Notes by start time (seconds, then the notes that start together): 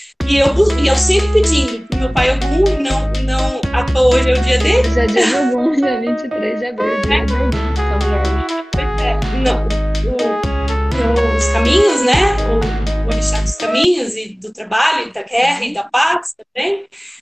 0.20 C#2 C#4, kick, closed hi-hat
0.45 C#2, kick, closed hi-hat
0.70 E4, closed hi-hat
0.94 F#4, closed hi-hat
1.19 G#4, closed hi-hat
1.43 E4, closed hi-hat
1.68 closed hi-hat
1.92 G#1 F#4, kick, closed hi-hat
2.16 G#1 D#4, kick, closed hi-hat
2.41 F#4, closed hi-hat
2.66 D#4, closed hi-hat
2.90 G#1 D#4, closed hi-hat
3.15 closed hi-hat
3.39 D#4, closed hi-hat
3.63 C#2 C#4, kick, closed hi-hat
3.87 C#2, kick, closed hi-hat
4.11 E4, closed hi-hat
4.35 F#4, closed hi-hat
4.60 G#4, closed hi-hat
4.84 E4, closed hi-hat
5.08 closed hi-hat
5.34 F#4
5.58 D#4
5.82 F#4
6.07 D#4
6.31 D#4
6.79 D#4 C#5
7.03 C#2 C#4, kick, closed hi-hat
7.28 B4, closed hi-hat
7.52 E4 A4, snare, closed hi-hat
7.76 F#4 G#4, closed hi-hat
8.01 F#4 G#4, closed hi-hat
8.24 E4, closed hi-hat
8.49 E4, closed hi-hat
8.73 G#1 F#4 G#4, kick, closed hi-hat
8.98 D#4, closed hi-hat
9.22 F#4, snare, closed hi-hat
9.46 D#4, closed hi-hat
9.70 D#4, closed hi-hat
9.95 closed hi-hat
10.19 D#4 G#4, closed hi-hat
10.43 C#2 C#4, kick, closed hi-hat
10.68 A4, closed hi-hat
10.91 E4 B4, snare, closed hi-hat
11.15 F#4 C#5, closed hi-hat
11.40 G#4, closed hi-hat
11.64 E4, closed hi-hat
11.88 B4, closed hi-hat
12.13 G#1 F#4 G#4, kick, closed hi-hat
12.38 D#4, closed hi-hat
12.61 F#4, snare, closed hi-hat
12.86 D#4, closed hi-hat
13.09 D#4, closed hi-hat
13.35 closed hi-hat
13.60 D#4 E5, closed hi-hat